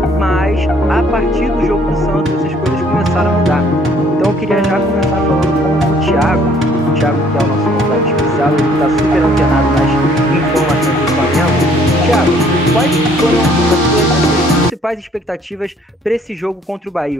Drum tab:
SH |----------------|----------------|----------------|----------------|
SD |----------------|----------------|----------------|----------------|
T2 |----------------|-o--o--o--o--o--|o--o--o--o--o--o|--o--o--o--o--o-|

SH |----------------|xxx-x-x-x-x-x-x-|xxx-x-x-x-x-x-x-|
SD |----------------|----r-------r---|----r-------r---|
T2 |-o--o--o--o--o--|-o--o--o--o--o--|o--o--o--o--o--o|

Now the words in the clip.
mas a partir do jogo do Santos essas coisas começaram a mudar. Então eu queria já começar falando com o Thiago, o Thiago que é o nosso convidado especial, ele que está super antenado nas informações do Flamengo. Thiago, quais que foram as suas, as suas principais expectativas para esse jogo contra o Bahia?